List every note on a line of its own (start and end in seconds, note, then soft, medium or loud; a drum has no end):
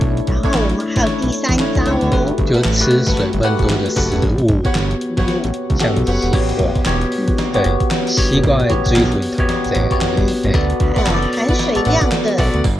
0.00 0.21 B1 loud
0.00 0.44 A3 medium
0.00 0.44 D4 medium
0.00 0.44 E4 medium
0.00 0.45 C#5 loud
0.00 kick loud
0.00 closed hi-hat medium
0.17 closed hi-hat soft
0.27 0.39 B1 medium
0.27 kick medium
0.27 closed hi-hat medium
0.43 0.79 A3 medium
0.43 0.54 D4 medium
0.43 0.79 D4 medium
0.43 0.54 E4 medium
0.43 0.79 E4 medium
0.43 0.54 A4 medium
0.43 0.54 C#5 medium
0.43 0.79 C#5 medium
0.43 kick loud
0.43 closed hi-hat medium
0.54 0.74 A1 medium
0.54 snare loud
0.54 clap medium
0.54 closed hi-hat medium
0.69 closed hi-hat medium
0.80 closed hi-hat medium
0.96 1.04 A1 medium
0.96 1.42 A3 medium
0.96 1.01 C#4 medium
0.96 1.06 D4 medium
0.96 1.07 E4 medium
0.96 1.42 E4 medium
0.96 1.07 A4 medium
0.96 1.07 C#5 medium
0.96 1.42 C#5 medium
0.96 kick medium
0.96 snare medium
0.96 closed hi-hat medium
1.03 1.45 D4 medium
1.03 snare medium
1.03 closed hi-hat medium
1.22 1.31 B1 medium
1.22 closed hi-hat medium
1.32 closed hi-hat medium
1.49 1.57 E2 medium
1.49 kick medium
1.49 closed hi-hat medium
1.59 1.99 A3 medium
1.59 1.99 D4 medium
1.59 1.99 E4 medium
1.59 2.00 C#5 loud
1.59 snare loud
1.59 clap medium
1.59 closed hi-hat medium
1.75 1.83 D2 medium
1.75 kick medium
1.75 closed hi-hat medium
1.85 1.98 C#2 medium
1.85 2.01 D4 medium
1.85 2.01 E4 medium
1.85 2.01 A4 medium
1.85 2.02 C#5 medium
1.85 closed hi-hat medium
2.01 2.09 D2 medium
2.01 closed hi-hat soft
2.12 2.31 G1 loud
2.12 2.60 A3 medium
2.12 2.60 F#4 medium
2.12 2.60 G4 medium
2.12 2.61 B4 loud
2.12 kick loud
2.12 closed hi-hat medium
2.28 closed hi-hat soft
2.38 2.50 G1 loud
2.38 kick medium
2.38 closed hi-hat medium
2.54 2.64 A4 medium
2.54 2.64 B4 medium
2.54 2.65 F#5 medium
2.54 closed hi-hat medium
2.64 2.84 A1 loud
2.64 snare loud
2.64 clap loud
2.64 closed hi-hat medium
2.80 3.26 A3 medium
2.80 3.26 F#4 medium
2.80 3.26 G4 medium
2.80 3.27 B4 loud
2.80 closed hi-hat soft
2.91 closed hi-hat medium
3.06 3.15 G1 medium
3.06 3.17 A4 medium
3.06 3.17 B4 medium
3.06 3.17 F#5 medium
3.06 kick medium
3.06 snare medium
3.06 closed hi-hat medium
3.17 snare medium
3.17 closed hi-hat medium
3.33 3.41 G1 medium
3.33 closed hi-hat medium
3.43 3.83 A3 medium
3.43 3.83 F#4 medium
3.43 3.84 G4 medium
3.43 3.59 A4 medium
3.43 3.59 B4 medium
3.43 3.84 B4 loud
3.43 3.59 F#5 medium
3.43 closed hi-hat medium
3.59 3.67 F#1 medium
3.59 kick medium
3.59 closed hi-hat medium
3.70 snare loud
3.70 clap medium
3.70 closed hi-hat medium
3.86 closed hi-hat medium
3.96 4.08 F#1 medium
3.96 4.22 A3 medium
3.96 4.23 F#4 medium
3.96 4.23 G4 medium
3.96 4.12 A4 medium
3.96 4.12 B4 medium
3.96 4.23 B4 loud
3.96 4.12 F#5 medium
3.96 kick medium
3.96 closed hi-hat medium
4.12 4.20 E1 medium
4.12 closed hi-hat soft
4.22 4.42 A1 loud
4.22 kick loud
4.22 closed hi-hat medium
4.38 closed hi-hat soft
4.48 4.61 A1 loud
4.48 kick medium
4.48 closed hi-hat medium
4.64 5.00 B3 medium
4.64 5.00 F#4 medium
4.64 4.75 G4 medium
4.64 5.00 G4 medium
4.64 4.75 B4 medium
4.64 4.75 C#5 medium
4.64 5.00 C#5 loud
4.64 4.75 F#5 medium
4.64 kick loud
4.64 closed hi-hat medium
4.75 4.95 G1 loud
4.75 snare loud
4.75 clap medium
4.75 closed hi-hat medium
4.91 closed hi-hat soft
5.01 closed hi-hat medium
5.17 5.25 G1 medium
5.17 5.63 B3 medium
5.17 5.63 F#4 medium
5.17 5.27 G4 medium
5.17 5.63 G4 medium
5.17 5.28 B4 medium
5.17 5.28 C#5 medium
5.17 5.64 C#5 medium
5.17 5.28 F#5 medium
5.17 kick medium
5.17 snare medium
5.17 closed hi-hat medium
5.28 snare medium
5.28 closed hi-hat medium
5.44 5.52 A1 medium
5.44 closed hi-hat medium
5.54 closed hi-hat medium
5.70 5.78 C#2 medium
5.70 kick medium
5.70 closed hi-hat medium
5.80 6.20 B3 medium
5.80 6.20 F#4 medium
5.80 6.21 G4 medium
5.80 6.21 A4 loud
5.80 snare loud
5.80 clap medium
5.80 closed hi-hat medium
5.96 6.04 B1 medium
5.96 closed hi-hat medium
6.06 6.19 F#1 medium
6.06 6.22 G4 medium
6.06 6.22 B4 medium
6.06 6.22 C#5 medium
6.06 6.23 F#5 medium
6.06 closed hi-hat medium
6.22 6.30 E1 medium
6.22 closed hi-hat soft
6.33 6.53 A1 loud
6.33 6.73 B3 medium
6.33 6.73 F#4 medium
6.33 6.73 G4 medium
6.33 6.74 C#5 loud
6.33 kick loud
6.33 closed hi-hat medium
6.33 crash medium
6.33 cowbell medium
6.49 closed hi-hat medium
6.59 6.71 A1 loud
6.59 kick loud
6.59 closed hi-hat medium
6.75 kick loud
6.75 closed hi-hat medium
6.86 7.05 E1 medium
6.86 7.34 B3 medium
6.86 7.34 F#4 medium
6.86 7.34 G4 medium
6.86 7.34 C#5 loud
6.86 snare loud
6.86 clap loud
6.86 closed hi-hat medium
6.86 cowbell medium
7.01 closed hi-hat medium
7.12 open hi-hat medium
7.28 kick medium
7.28 closed hi-hat medium
7.38 snare medium
7.38 closed hi-hat medium
7.38 cowbell medium
7.54 7.59 F#1 soft
7.54 8.00 B3 medium
7.54 8.00 F#4 medium
7.54 8.00 G4 medium
7.54 8.01 C#5 medium
7.54 closed hi-hat medium
7.64 7.77 F#1 medium
7.64 closed hi-hat medium
7.80 kick medium
7.80 closed hi-hat medium
7.91 snare loud
7.91 clap medium
7.91 closed hi-hat medium
7.91 cowbell medium
8.07 closed hi-hat medium
8.17 8.29 G1 medium
8.17 8.57 B3 medium
8.17 8.57 F#4 medium
8.17 8.57 G4 medium
8.17 8.58 C#5 loud
8.17 kick loud
8.17 open hi-hat medium
8.33 8.41 E1 medium
8.33 closed hi-hat soft
8.44 8.63 A1 loud
8.44 kick loud
8.44 closed hi-hat medium
8.44 cowbell medium
8.60 closed hi-hat soft
8.70 8.82 A1 loud
8.70 9.18 B3 medium
8.70 9.18 F#4 medium
8.70 9.18 G4 medium
8.70 9.18 C#5 loud
8.70 kick medium
8.70 closed hi-hat medium
8.86 kick loud
8.86 closed hi-hat medium
8.96 9.16 B1 medium
8.96 snare loud
8.96 clap medium
8.96 closed hi-hat medium
8.96 cowbell medium
9.12 closed hi-hat medium
9.22 open hi-hat medium
9.38 9.74 B3 loud
9.38 9.74 F#4 medium
9.38 9.74 G4 medium
9.38 9.74 C#5 loud
9.38 kick loud
9.38 closed hi-hat medium
9.49 snare medium
9.49 closed hi-hat medium
9.49 cowbell medium
9.64 9.69 A1 soft
9.64 closed hi-hat medium
9.75 9.87 A1 medium
9.75 closed hi-hat medium
9.91 10.37 B3 medium
9.91 10.37 F#4 medium
9.91 10.37 G4 medium
9.91 10.37 C#5 medium
9.91 kick medium
9.91 closed hi-hat medium
10.01 10.08 G1 soft
10.01 snare loud
10.01 clap medium
10.01 closed hi-hat medium
10.01 cowbell medium
10.17 10.25 G1 medium
10.17 kick medium
10.17 closed hi-hat medium
10.28 open hi-hat medium
10.43 10.52 A1 medium
10.43 closed hi-hat soft
10.54 10.74 D2 loud
10.54 10.94 B3 loud
10.54 10.94 F#4 medium
10.54 10.94 A4 medium
10.54 10.94 D5 loud
10.54 kick loud
10.54 closed hi-hat medium
10.54 cowbell medium
10.70 closed hi-hat medium
10.80 10.92 D2 loud
10.80 kick loud
10.80 closed hi-hat medium
10.96 11.06 B4 medium
10.96 11.07 D5 medium
10.96 11.07 F#5 medium
10.96 kick loud
10.96 closed hi-hat medium
11.06 11.26 F#1 medium
11.06 11.55 B3 medium
11.06 11.55 F#4 medium
11.06 11.55 A4 medium
11.06 11.15 C#5 medium
11.06 snare loud
11.06 clap loud
11.06 closed hi-hat medium
11.06 cowbell medium
11.14 11.58 D5 loud
11.22 closed hi-hat medium
11.33 open hi-hat medium
11.48 11.59 B4 medium
11.48 11.59 D5 medium
11.48 11.59 F#5 medium
11.48 kick medium
11.48 closed hi-hat medium
11.59 snare medium
11.59 closed hi-hat medium
11.59 cowbell medium
11.75 11.80 A1 soft
11.75 12.21 B3 medium
11.75 12.21 F#4 medium
11.75 12.21 A4 medium
11.75 12.21 D5 medium
11.75 closed hi-hat medium
11.85 11.98 A1 loud
11.85 12.01 B4 medium
11.85 12.01 D5 medium
11.85 12.01 F#5 medium
11.85 closed hi-hat medium
12.01 kick medium
12.01 closed hi-hat medium
12.12 snare loud
12.12 clap medium
12.12 closed hi-hat medium
12.12 cowbell medium
12.28 closed hi-hat medium
12.38 12.50 B1 medium
12.38 12.65 B3 medium
12.38 12.65 F#4 medium
12.38 12.65 A4 medium
12.38 12.54 B4 medium
12.38 12.54 D5 medium
12.38 12.65 D5 loud
12.38 12.54 F#5 medium
12.38 kick medium
12.38 open hi-hat medium
12.54 12.62 D2 medium
12.54 closed hi-hat soft
12.64 12.79 G1 loud
12.64 kick loud
12.64 closed hi-hat medium
12.64 tambourine medium
12.64 cowbell medium